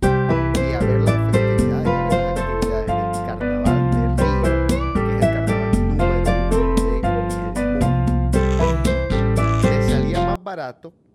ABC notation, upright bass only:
X:1
M:4/4
L:1/8
Q:1/4=116
K:C
V:1 name="Upright bass" clef=bass
C,,3 A,,,3 F,,,2- | F,,,3 G,,,3 C,,2- | C,,3 A,,,3 F,,,2- | F,,,3 G,,,3 C,,2- |
C,,3 A,,,3 F,,,2 |]